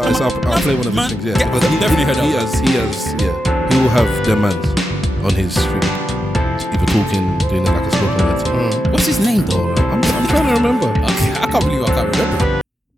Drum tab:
HH |x-x-x-x-x-x-x-x-|x-x-x-x-x-x-x-x-|x-x-x-x-x-x-x-x-|x-x-x-x-x-x-x-x-|
SD |----o-------o---|----o-------o---|----o-------o---|----o-------o---|
BD |---o------o---o-|---o----o-o---o-|---o--o-o-o-----|o--o----o-o---o-|

HH |x-x-x-x-x-x-x-x-|x-x-x-x-x-x-x-x-|
SD |----o-------o---|----o-------o---|
BD |---o------o---o-|---o----o-o---o-|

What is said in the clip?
artist, I'll, I'll no, play one of his man, things. Yeah, yeah, because I've he, definitely he, heard that he one. has he has yeah he will have their mans on his thing, t- either talking, doing it like a spoken word thing, What's his name though? or uh, I'm tr- I'm trying to remember. Okay, I can't believe I can't remember it.